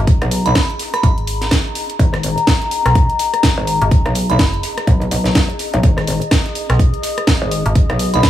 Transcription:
0.00 0.19 G#1 loud
0.00 8.29 G#4 medium
0.00 8.29 D#5 loud
0.00 6.23 A#5 medium
0.07 kick loud
0.07 closed hi-hat medium
0.22 0.54 B1 loud
0.22 cross-stick medium
0.22 closed hi-hat soft
0.31 closed hi-hat medium
0.31 open hi-hat loud
0.46 0.52 B5 medium
0.46 closed hi-hat medium
0.55 0.65 B5 medium
0.55 kick loud
0.55 snare loud
0.55 closed hi-hat medium
0.70 closed hi-hat soft
0.79 snare medium
0.79 closed hi-hat medium
0.79 open hi-hat loud
0.94 1.00 B5 medium
0.94 cross-stick medium
0.94 snare soft
0.94 closed hi-hat medium
1.03 1.50 G#1 medium
1.03 1.13 B5 medium
1.03 kick loud
1.03 closed hi-hat medium
1.18 closed hi-hat soft
1.27 closed hi-hat medium
1.27 open hi-hat loud
1.42 snare soft
1.42 closed hi-hat medium
1.51 kick loud
1.51 snare loud
1.51 closed hi-hat medium
1.51 closed hi-hat loud
1.75 snare soft
1.75 closed hi-hat medium
1.75 open hi-hat loud
1.90 closed hi-hat medium
1.99 2.35 G#1 loud
1.99 kick loud
1.99 closed hi-hat medium
1.99 closed hi-hat loud
2.14 cross-stick medium
2.14 snare soft
2.14 closed hi-hat soft
2.23 closed hi-hat medium
2.23 open hi-hat loud
2.37 closed hi-hat soft
2.37 closed hi-hat medium
2.47 kick loud
2.47 snare loud
2.47 closed hi-hat medium
2.62 snare soft
2.62 closed hi-hat soft
2.71 closed hi-hat medium
2.71 open hi-hat loud
2.86 3.07 B1 loud
2.86 cross-stick medium
2.86 snare soft
2.86 closed hi-hat medium
2.95 kick loud
2.95 closed hi-hat medium
3.10 closed hi-hat soft
3.19 snare medium
3.19 closed hi-hat medium
3.19 open hi-hat loud
3.34 cross-stick medium
3.34 closed hi-hat medium
3.43 kick loud
3.43 snare loud
3.43 closed hi-hat medium
3.43 closed hi-hat loud
3.58 3.79 G#1 loud
3.67 closed hi-hat medium
3.67 open hi-hat loud
3.82 4.03 G#1 loud
3.82 closed hi-hat medium
3.91 kick loud
3.91 closed hi-hat medium
4.06 4.38 B1 loud
4.06 cross-stick medium
4.06 closed hi-hat soft
4.15 closed hi-hat medium
4.15 open hi-hat loud
4.30 4.36 B5 medium
4.30 closed hi-hat soft
4.39 4.62 F#1 loud
4.39 4.49 B5 medium
4.39 kick loud
4.39 snare loud
4.39 closed hi-hat medium
4.54 closed hi-hat soft
4.63 snare medium
4.63 closed hi-hat medium
4.63 open hi-hat loud
4.77 cross-stick medium
4.77 snare soft
4.77 closed hi-hat soft
4.87 5.10 B1 loud
4.87 kick loud
4.87 closed hi-hat medium
5.02 closed hi-hat soft
5.11 5.47 B1 medium
5.11 closed hi-hat medium
5.11 open hi-hat loud
5.25 snare soft
5.25 closed hi-hat medium
5.35 kick loud
5.35 snare loud
5.35 closed hi-hat medium
5.50 closed hi-hat soft
5.59 snare soft
5.59 closed hi-hat medium
5.59 open hi-hat loud
5.74 5.82 B1 loud
5.74 closed hi-hat soft
5.83 6.19 G#1 loud
5.83 kick loud
5.83 closed hi-hat medium
5.83 closed hi-hat loud
5.98 cross-stick medium
5.98 snare soft
5.98 closed hi-hat soft
6.07 closed hi-hat medium
6.07 open hi-hat loud
6.20 8.29 D#6 medium
6.20 closed hi-hat soft
6.20 closed hi-hat medium
6.31 kick loud
6.31 snare loud
6.31 closed hi-hat medium
6.46 snare medium
6.46 closed hi-hat soft
6.55 closed hi-hat medium
6.55 open hi-hat loud
6.69 6.91 B1 loud
6.69 cross-stick medium
6.69 snare medium
6.69 closed hi-hat soft
6.79 kick loud
6.79 closed hi-hat medium
6.94 closed hi-hat soft
7.02 snare medium
7.02 closed hi-hat medium
7.02 open hi-hat loud
7.18 cross-stick medium
7.18 closed hi-hat soft
7.27 kick loud
7.27 snare loud
7.27 closed hi-hat medium
7.42 7.63 G#1 medium
7.51 closed hi-hat medium
7.51 open hi-hat loud
7.66 7.87 G#1 loud
7.66 closed hi-hat medium
7.75 kick loud
7.75 closed hi-hat medium
7.90 8.22 B1 loud
7.90 cross-stick medium
7.90 closed hi-hat soft
7.99 closed hi-hat medium
7.99 open hi-hat loud
8.14 8.20 B5 medium
8.14 closed hi-hat medium
8.23 8.29 B5 medium
8.23 kick loud
8.23 snare loud
8.23 closed hi-hat medium

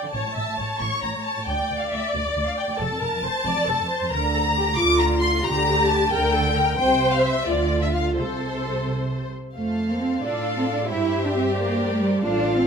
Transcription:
0.00 0.08 D3 soft
0.00 0.14 G5 medium
0.12 0.18 A1 medium
0.12 0.19 A2 medium
0.12 0.36 C#5 medium
0.12 0.79 A5 medium
0.26 0.30 A2 soft
0.36 0.41 A1 soft
0.36 0.41 A2 soft
0.36 0.58 E5 soft
0.48 0.52 A2 medium
0.58 0.63 A1 soft
0.58 0.64 A2 soft
0.58 1.46 C#5 medium
0.80 0.85 A1 medium
0.80 0.85 A2 medium
0.80 1.03 C#6 medium
0.92 0.97 A2 soft
1.02 1.07 A1 soft
1.02 1.08 A2 soft
1.02 1.10 A#5 medium
1.02 1.25 A#5 medium
1.15 1.19 A2 medium
1.24 1.47 A5 medium
1.24 1.48 A5 medium
1.37 1.42 A2 soft
1.46 1.52 D2 medium
1.46 2.79 D5 medium
1.46 1.80 G5 medium
1.46 1.81 G5 medium
1.60 1.64 D2 soft
1.70 1.74 D2 soft
1.70 1.75 D2 soft
1.81 1.86 D2 medium
1.81 1.92 F5 soft
1.91 1.97 D2 soft
1.91 2.13 E5 medium
1.91 2.14 E5 medium
2.13 2.18 D2 medium
2.13 2.19 D2 medium
2.13 2.46 D5 medium
2.26 2.30 D2 soft
2.36 2.40 D2 soft
2.36 2.41 D2 soft
2.46 2.51 D2 medium
2.46 2.58 F5 medium
2.46 2.52 F5 medium
2.58 2.80 G5 medium
2.58 2.66 G5 medium
2.68 2.73 D2 soft
2.79 2.84 F1 medium
2.79 2.84 F2 medium
2.79 3.01 A4 medium
2.79 4.09 A5 medium
2.79 4.12 A5 medium
2.91 2.95 F2 soft
3.01 3.06 F1 soft
3.01 3.06 F2 soft
3.01 3.23 A#4 medium
3.12 3.17 F2 medium
3.23 3.27 F1 soft
3.23 3.27 F2 soft
3.23 3.46 C5 medium
3.45 3.50 F1 medium
3.45 3.50 F2 medium
3.45 3.68 D5 medium
3.57 3.61 F2 soft
3.67 3.72 F1 medium
3.67 3.73 F2 soft
3.67 3.89 A4 medium
3.79 3.84 F2 medium
3.89 4.11 C5 medium
4.01 4.06 F2 soft
4.11 4.70 D2 medium
4.11 4.71 D3 medium
4.11 4.34 A#4 medium
4.11 4.76 A#5 medium
4.11 4.77 A#5 medium
4.34 4.42 A4 medium
4.56 4.78 G4 medium
4.76 5.37 D2 medium
4.76 5.37 D3 medium
4.76 5.43 F4 medium
4.76 4.99 D6 loud
4.76 5.00 D6 medium
4.99 5.07 A#5 medium
4.99 5.22 A#5 medium
5.21 5.44 C6 medium
5.21 5.29 C6 medium
5.44 6.04 D2 medium
5.44 6.04 D3 medium
5.44 6.12 G4 medium
5.44 5.88 A#5 medium
5.44 5.90 A#5 medium
5.88 6.11 A5 medium
5.88 6.12 A5 medium
6.12 6.71 D2 medium
6.12 6.72 D3 medium
6.12 6.34 A#4 medium
6.12 6.78 G5 medium
6.12 6.77 G5 medium
6.33 6.56 A4 medium
6.56 6.79 A#4 medium
6.78 7.44 C2 medium
6.78 7.44 C3 medium
6.78 7.46 C5 medium
6.78 7.12 G5 medium
7.12 7.17 F5 medium
7.12 7.25 F5 medium
7.25 7.48 E5 medium
7.25 7.47 E5 medium
7.47 8.16 D2 medium
7.47 8.16 D3 medium
7.47 8.16 F4 medium
7.47 7.82 D5 medium
7.82 7.87 E5 medium
7.82 7.95 E5 medium
7.93 8.16 F5 medium
7.93 8.04 F5 medium
8.16 9.36 C2 medium
8.16 9.36 C3 medium
8.16 9.21 A4 medium
8.16 9.30 C5 medium
8.16 9.32 C5 medium
9.56 10.19 F2 soft
9.56 9.87 A3 medium
9.56 10.19 A4 soft
9.56 10.19 C5 soft
9.56 10.20 F5 soft
9.90 10.01 A#3 medium
10.01 10.23 C4 medium
10.22 10.91 A2 soft
10.22 10.56 D4 medium
10.22 10.90 F4 soft
10.22 10.86 A4 medium
10.22 10.90 D5 soft
10.22 10.90 F5 soft
10.58 10.62 C4 medium
10.68 10.90 D4 medium
10.90 12.24 G2 medium
10.90 11.23 E4 medium
10.90 12.24 G4 medium
10.90 11.57 G4 soft
10.90 12.24 C5 soft
10.90 11.55 E5 soft
11.25 11.35 D4 medium
11.36 11.44 C4 medium
11.57 11.90 A#3 medium
11.57 12.23 A#4 medium
11.57 12.24 D5 medium
11.91 12.01 A3 medium
12.01 12.23 G3 medium
12.23 12.67 A1 medium
12.23 12.57 D4 medium
12.23 12.67 F4 medium
12.23 12.67 A4 medium
12.23 12.67 C5 medium
12.23 12.67 F5 medium
12.57 12.67 C4 medium

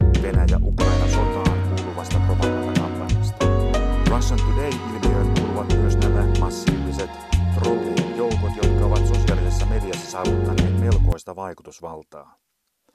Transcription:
0.00 0.42 F#3 medium
0.00 0.43 G#3 medium
0.00 0.43 A#3 medium
0.00 0.43 F4 loud
0.00 kick loud
0.15 snare loud
0.15 snare medium
0.15 closed hi-hat loud
0.34 0.46 F2 medium
0.34 kick loud
0.48 0.76 F1 loud
0.48 closed hi-hat medium
0.78 1.24 F#1 loud
0.78 2.31 F#2 loud
0.78 2.32 A#3 medium
0.78 2.32 B3 medium
0.78 2.32 C#4 medium
0.78 2.33 D#4 loud
0.78 3.39 D#4 medium
0.78 3.39 C#5 medium
0.78 1.10 C#5 loud
0.78 3.39 F#5 medium
0.78 3.39 A#5 medium
0.78 closed hi-hat medium
0.78 crash loud
0.78 shaker medium
0.99 shaker medium
1.13 1.61 A#4 medium
1.13 closed hi-hat medium
1.13 shaker medium
1.31 shaker medium
1.45 1.73 F#2 medium
1.45 snare loud
1.45 snare medium
1.45 closed hi-hat medium
1.45 shaker medium
1.64 shaker soft
1.78 closed hi-hat medium
1.98 shaker medium
2.11 2.39 F#1 loud
2.11 closed hi-hat medium
2.11 shaker medium
2.29 shaker soft
2.42 3.04 F#2 medium
2.42 3.04 F#3 medium
2.42 3.04 B3 medium
2.42 3.04 C#4 medium
2.42 3.05 D#4 loud
2.42 2.73 B4 medium
2.42 closed hi-hat medium
2.42 shaker soft
2.62 shaker soft
2.75 snare loud
2.75 snare medium
2.75 closed hi-hat loud
2.75 shaker medium
2.95 shaker soft
3.09 3.25 G#1 medium
3.09 closed hi-hat medium
3.27 shaker medium
3.40 4.54 F#1 loud
3.40 4.93 F#2 medium
3.40 4.93 G#3 medium
3.40 4.93 A#3 medium
3.40 4.94 B3 medium
3.40 4.94 F#4 loud
3.40 5.67 G#4 medium
3.40 3.70 C#5 medium
3.40 5.67 F#5 medium
3.40 11.12 A#5 medium
3.40 5.67 B5 medium
3.40 closed hi-hat medium
3.40 shaker medium
3.60 shaker medium
3.74 4.22 D#5 medium
3.74 closed hi-hat medium
3.74 shaker medium
3.92 shaker soft
4.06 snare loud
4.06 closed hi-hat medium
4.06 shaker medium
4.25 shaker soft
4.38 closed hi-hat medium
4.59 shaker medium
4.72 snare soft
4.72 closed hi-hat medium
4.72 shaker medium
4.91 shaker soft
5.02 5.32 G#1 medium
5.02 5.64 F#2 medium
5.02 5.64 G#3 medium
5.02 5.65 A#3 medium
5.02 5.65 B3 medium
5.02 5.65 F#4 loud
5.02 closed hi-hat medium
5.02 shaker soft
5.24 shaker soft
5.36 snare loud
5.36 snare medium
5.36 closed hi-hat loud
5.36 shaker medium
5.56 shaker soft
5.69 6.41 F#1 loud
5.69 6.00 F#3 medium
5.69 6.00 G#3 medium
5.69 6.00 A#3 medium
5.69 6.01 F4 loud
5.69 11.12 F4 medium
5.69 11.12 F5 medium
5.69 11.12 G#5 medium
5.69 closed hi-hat medium
5.89 shaker medium
6.02 7.54 F#3 medium
6.02 7.55 G#3 medium
6.02 7.55 A#3 medium
6.02 7.55 F4 loud
6.02 closed hi-hat medium
6.02 shaker medium
6.21 shaker medium
6.35 closed hi-hat medium
6.35 shaker medium
6.53 shaker soft
6.67 6.95 C#2 loud
6.67 snare loud
6.67 closed hi-hat medium
6.67 shaker medium
6.86 shaker soft
6.99 closed hi-hat medium
7.20 shaker medium
7.32 7.60 F2 loud
7.32 closed hi-hat medium
7.32 shaker medium
7.52 shaker soft
7.64 8.25 F#3 medium
7.64 8.26 G#3 medium
7.64 8.26 A#3 medium
7.64 8.27 F4 loud
7.64 closed hi-hat medium
7.64 shaker soft
7.84 shaker soft
7.97 snare loud
7.97 snare medium
7.97 closed hi-hat loud
7.97 shaker medium
8.17 shaker soft
8.31 8.46 F1 medium
8.31 closed hi-hat medium
8.49 shaker medium
8.62 9.76 F#1 loud
8.62 10.15 F#3 medium
8.62 10.15 G#3 medium
8.62 10.15 A#3 medium
8.62 10.16 F4 loud
8.62 closed hi-hat medium
8.62 shaker medium
8.82 shaker medium
8.96 closed hi-hat medium
8.96 shaker medium
9.14 closed hi-hat medium
9.14 shaker soft
9.28 snare loud
9.28 snare medium
9.28 closed hi-hat medium
9.28 shaker medium
9.47 shaker soft
9.60 closed hi-hat medium
9.60 shaker medium
9.81 shaker medium
9.93 snare soft
9.93 closed hi-hat medium
9.93 shaker medium
10.12 shaker medium
10.24 10.54 F#1 medium
10.24 10.86 F#3 medium
10.24 10.86 G#3 medium
10.24 10.86 A#3 medium
10.24 10.87 F4 loud
10.24 closed hi-hat medium
10.24 shaker soft
10.45 shaker soft
10.58 10.93 F#2 loud
10.58 snare loud
10.58 snare medium
10.58 closed hi-hat loud
10.58 shaker medium
10.77 shaker soft
10.91 11.12 F#1 loud
10.91 closed hi-hat medium
10.91 shaker soft

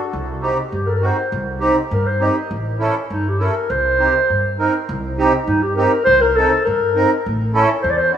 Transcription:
0.00 0.11 F#4 medium
0.13 0.49 C2 loud
0.42 0.57 C4 medium
0.42 0.58 D#4 medium
0.42 0.58 G4 medium
0.71 1.08 G2 medium
0.71 0.88 G4 medium
0.86 0.97 A4 medium
0.86 0.91 A#4 medium
0.95 1.07 A#4 medium
1.01 1.17 C4 medium
1.01 1.17 D#4 medium
1.01 1.17 F#4 medium
1.01 1.33 C5 medium
1.32 1.68 C2 loud
1.60 1.76 C4 medium
1.60 1.76 D#4 medium
1.60 1.76 G4 medium
1.91 2.27 G2 loud
1.91 2.08 A#4 medium
2.06 2.24 C5 medium
2.20 2.35 C4 medium
2.20 2.36 D#4 medium
2.20 2.36 G4 medium
2.20 2.52 D#5 medium
2.51 2.86 A1 loud
2.79 2.95 C#4 medium
2.79 2.95 E4 medium
2.79 2.95 A4 medium
3.10 3.46 G2 loud
3.10 3.30 D#4 medium
3.28 3.40 G4 medium
3.39 3.55 C#4 medium
3.39 3.55 E4 medium
3.39 3.55 A4 medium
3.39 3.72 A#4 medium
3.70 4.05 C2 loud
3.70 4.59 C5 loud
3.99 4.14 C4 medium
3.99 4.14 D#4 medium
3.99 4.14 G4 medium
4.30 4.65 G2 medium
4.58 4.73 C4 medium
4.58 4.74 D#4 medium
4.58 4.74 A#4 medium
4.89 5.24 C2 loud
5.18 5.33 C4 medium
5.18 5.33 D#4 medium
5.18 5.33 G4 loud
5.46 5.83 G2 loud
5.46 5.64 D#4 medium
5.62 5.75 G4 medium
5.76 5.92 C4 medium
5.76 5.92 D#4 medium
5.76 5.92 G4 medium
5.76 6.04 A#4 medium
6.04 6.42 C2 loud
6.04 6.23 C5 loud
6.21 6.38 A#4 loud
6.36 6.52 C4 medium
6.36 6.52 D#4 medium
6.36 6.64 A4 loud
6.36 6.52 A4 medium
6.65 7.02 G2 loud
6.65 7.21 A#4 loud
6.95 7.10 C4 medium
6.95 7.10 D#4 medium
6.95 7.11 A#4 medium
7.26 7.61 A1 loud
7.54 7.69 C#4 medium
7.54 7.69 E4 medium
7.54 7.69 A4 loud
7.83 8.17 E2 medium
7.83 7.92 C5 loud
7.90 7.99 D5 medium
7.97 8.13 C5 loud
8.13 8.17 C#4 medium
8.13 8.17 E4 medium
8.13 8.17 F#4 medium
8.13 8.17 D5 loud

